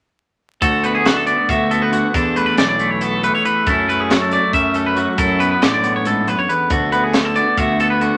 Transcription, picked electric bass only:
0.62 D2
1.49 D2
2.15 E2
2.58 B1
3.67 F#2
4.53 F#2
5.18 F#2
5.63 A1
6.70 D2
7.57 D2

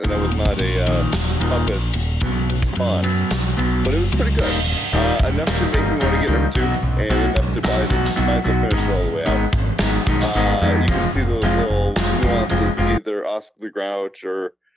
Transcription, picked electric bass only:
0.05 D#1
0.60 A#1
1.13 D#1
1.40 D#1
1.67 A#1
1.94 D#1
2.22 B1
2.77 F#2
3.31 B1
3.58 B1
3.85 F#1
4.12 C#2
4.93 D#1
5.19 D#1
5.48 D#1
5.74 G1
6.03 D#1
6.28 C#2
6.55 B1
6.83 B1
7.10 B1
7.36 B1
7.65 B1
7.90 B1
8.18 B1
8.46 B1
8.71 G#1
9.28 G#1
9.53 G#1
9.80 G#1
10.07 B1
10.35 G#1
10.61 F2
10.88 F1
11.15 F1
11.42 F1
11.70 F1
11.96 F1
12.23 F1
12.51 F1
12.79 F1

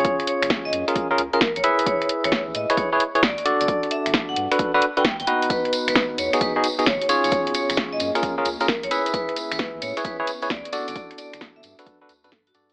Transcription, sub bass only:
0.42 F#1
0.65 F#1
0.73 F#2
1.18 C#2
1.56 A#1
2.24 A1
2.47 A1
2.55 A2
3.23 C#2
3.61 G1
4.06 G1
4.29 G1
4.37 G2
5.20 G1
5.88 E1
6.11 E1
6.18 E2
6.86 G#1
7.24 F#1
7.70 F#1
7.93 F#1
8.00 F#2
8.46 C#2
8.83 A#1
9.52 A1
9.74 A1
9.82 A2
10.50 C#2
10.88 G1
11.33 G1
11.56 G1
11.64 G2
12.09 D2
12.24 G2
12.55 G2

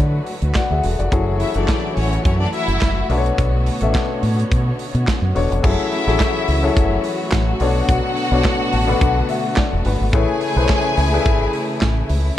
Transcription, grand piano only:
Already playing: D3 D4 E4 F#4 B4 C#5
0.00 D5
0.56 F#4 D5 F#5
0.71 G#4 E5
0.85 A4 F#5
0.99 F#4 D5
1.11 F#3 C#4 E4 G#4 A4
1.55 F#3 A3 E4 G#4 A4
3.10 B2 B3 D4 A4 B4
3.18 C#5
3.81 B2 B3 C#4 A4 E5
3.88 D4
5.35 B2 B3 D4 A4 C#5
5.63 F#3 C#4 E4 G#4 A4
6.07 F#3 C#4 E4 G#4 A4
6.63 F#3 C#4 E4 G#4 A4
7.61 B2 B3 D4 A4 C#5
8.31 B2 B3 D4 A4 C#5
8.73 A5
8.87 B2 B3 D4 A4 B4
9.01 F#5
9.29 E5
9.58 D5
9.86 B4
10.13 A3 E4 G#4 B4 C#5
10.56 A3 E4 G#4 B4 C5
10.64 C#5
11.12 A3 E4 G#4 B4 D5
11.21 E5

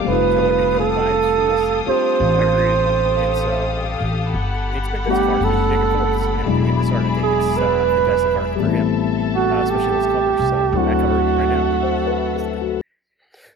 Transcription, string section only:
Already playing: F5
0.05 G4 A4 D#6
4.32 F#5 B5
6.46 G#4 D5 E5
8.58 A4 A5
10.72 A4 E5 F#5

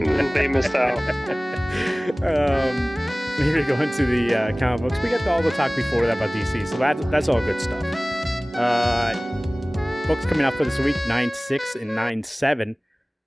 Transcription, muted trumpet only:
0.06 F#4
0.50 F#4 G4
0.66 A4
0.84 G4
0.96 A4
1.27 F#4
2.48 G4
2.96 A4
3.08 B4
3.57 G4
4.91 A4
5.39 B4
5.51 C#5
6.00 A4
7.33 B4
7.83 C#5
7.94 E5
8.25 E5
8.55 F#5
9.77 A4
10.25 B4
10.62 C5
10.67 C#5
11.58 B4
11.88 C#5

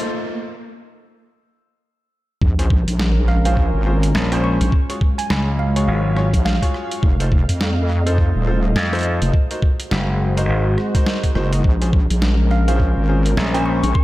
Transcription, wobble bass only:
2.42 A#1
2.87 A#1
3.74 G#1
4.61 A#1
6.33 A#1
7.03 F1
7.49 F2
8.35 D#1
9.22 F1
11.35 F#1
11.64 A#1
12.10 A#1
12.97 G#1
13.83 A#1

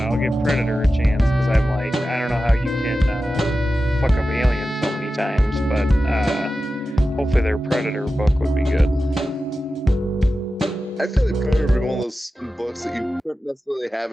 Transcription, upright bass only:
0.12 C#2
0.48 B1
0.85 D2
1.05 C#2
1.20 C2
2.29 B1
3.38 C2
4.10 D2
5.39 C#2
6.98 D2
8.07 C#2
9.87 G1
11.17 B1

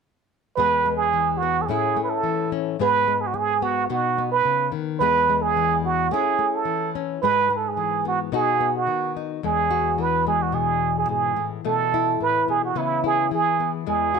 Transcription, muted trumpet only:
0.56 B4
0.97 G#4
1.37 F#4
1.62 G#4 A4
2.04 B4
2.09 A4
2.82 B4
3.21 G#4
3.27 F#4
3.35 G#4
3.63 F#4
3.90 F#4
4.31 B4
5.00 B4
5.42 G#4
5.85 F#4
6.12 G#4
6.54 A4
7.22 B4
7.57 A4
7.68 G#4
8.08 F#4
8.35 G#4
8.77 F#4
9.45 G#4
10.01 B4
10.28 G#4
10.42 F#4
10.55 G#4
10.98 G#4
11.11 G#4
11.66 A4
12.22 B4
12.50 G#4
12.65 F#4
12.78 E4
13.06 G#4
13.34 G#4
13.89 G#4

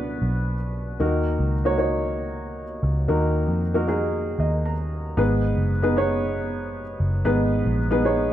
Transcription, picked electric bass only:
Already playing: C#2
0.22 B1
1.00 D#2
1.39 C#2
2.83 C#2
3.09 D#2
3.48 F2
4.39 D#2
5.17 G#1
5.57 F#1
7.00 F#1
7.26 G#1
7.66 A#1

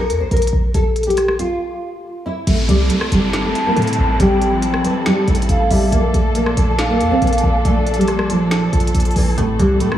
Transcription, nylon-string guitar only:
0.00 A#4
0.20 C5
0.31 A#4
0.74 A4
1.07 G4
1.39 F4
2.26 E4
2.47 A3
2.68 G3
2.90 A3
3.12 G3
3.44 A3
3.66 A#3
3.77 A3
4.20 G3
4.52 F3
4.84 E3
5.06 G3
5.28 A3
5.71 G3
5.92 A#3
6.14 A3
6.35 A#3
6.58 A3
6.90 A#3
7.11 C4
7.22 A#3
7.65 A3
7.98 G3
8.30 F3
9.16 E3
9.38 A3
9.59 G3
9.81 A3

